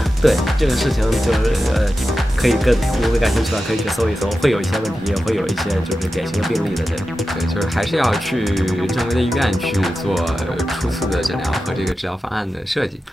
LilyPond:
<<
  \new Staff \with { instrumentName = "Synth stab" } { \time 4/4 \key e \minor \tempo 4 = 141 r8. <c' ees' g'>16 r8. <c' ees' g'>8. <c' ees' g'>16 r4 r16 | r8. <c' ees' g'>16 r8. <c' ees' g'>8. <c' ees' g'>16 r8. <c' ees' g'>16 r16 | r8. <e' g' b'>16 r8. <e' g' b'>8. <e' g' b'>16 r4 r16 | r8. <e' g' b'>16 r8. <e' g' b'>8. <e' g' b'>16 r4 r16 |
r8. <e' g' b'>16 r8. <e' g' b'>8. <e' g' b'>16 r4 r16 | r8. <e' g' b'>16 r8. <e' g' b'>8. <e' g' b'>16 r4 r16 | r8. <c' ees' g'>16 r8. <c' ees' g'>8. <c' ees' g'>16 r4 r16 | }
  \new Staff \with { instrumentName = "Synth drone" } { \clef bass \time 4/4 \key e \minor <e b>1~ | <e b>1 | <e b>1~ | <e b>1~ |
<e b>1~ | <e b>1~ | <e b>1 | }
  \new Staff \with { instrumentName = "Acid bass" } { \clef bass \time 4/4 \key e \minor c,16 ees,16 c16 f,16 c,16 c,16 ais,,16 c,16 c,16 c,16 c16 d,16 c16 c16 ais,,16 c,16 | c,16 ees,16 c16 f,16 c,16 c,16 ais,,16 c,16 c,16 c,16 c16 c,16 c16 c,16 c,16 c,16 | e,16 g,16 e16 a,16 e,16 e,16 dis,16 e,16 e,16 e,16 e16 fis,16 e16 e16 dis,16 e,16 | e,16 g,16 e16 a,16 e,16 e,16 dis,16 e,16 e,16 e,16 e16 fis,16 e16 e16 dis,16 e,16 |
e,16 g,16 e16 a,16 e,16 e,16 dis,16 e,16 e,16 e,16 e16 fis,16 e16 e16 dis,16 e,16 | e,16 g,16 e16 a,16 e,16 e,16 dis,16 e,16 e,16 e,16 e16 fis,16 e16 e16 dis,16 e,16 | c,16 ees,16 c16 f,16 c,16 c,16 ais,,16 c,16 c,16 c,16 c16 d,16 c16 c16 ais,,16 c,16 | }
  \new Staff \with { instrumentName = "FM bass" } { \clef bass \time 4/4 \key e \minor r8 c,8 r8 c,8 r8 c,8 r8 c,8 | r8 c,8 r8 c,8 r8 ais,,8 r8 c,8 | r1 | r1 |
r1 | r1 | r1 | }
  \new DrumStaff \with { instrumentName = "Drums" } \drummode { \time 4/4 <hh bd cymr>16 <hh cymr>16 <hho cymr>16 <hh cymr>16 <hc hh bd>16 <hh cymr>16 <hho cymr>16 <hh cymr>16 <hh bd cymr>16 <hh cymr>16 <hho cymr>16 <hh cymr>16 <hc hh bd cymr>16 <hh cymr>16 <hho cymr>16 <hh cymr>16 | <hh bd cymr>16 <hh cymr>16 <hho cymr>16 <hh cymr>16 <hc hh bd cymr>16 <hho cymr>16 <hho cymr>16 <hh cymr>16 <hh bd cymr sn>16 <hh cymr sn>16 <hho bd cymr>16 <hh cymr sn>16 <hc hh bd cymr sn>16 <hh cymr>16 <hho cymr sn>16 <hh cymr sn>16 | <cymc hh>16 hh8 hh16 <hc hh>16 hh8 hh16 hh16 hh8 hh16 <hc hh>16 hh8 hh16 | hh16 hh8 hh16 <hc hh>16 hh8 hh16 hh16 hh8 hh16 <hc hh>16 hh8 hh16 |
hh16 hh8 hh16 <hc hh>16 hh8 hh16 hh16 hh8 hh16 <hc hh>16 hh8 hh16 | hh16 hh8 hh16 <hc hh>16 hh8 hh16 hh16 hh8 hh16 <hc hh>16 hh8 hh16 | hh16 hh8 hh16 <hc hh>16 hh8 hh16 hh16 hh8 hh16 <hc hh>16 hh8 hh16 | }
>>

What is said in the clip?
对这个事情，就是呃，可以各如果感兴趣的话，可以去搜一搜，会有一些问题，也会有一些就是典型的病例在这里。对，就是还是要去正规的医院去做初次的诊疗和这个治疗方案的设计。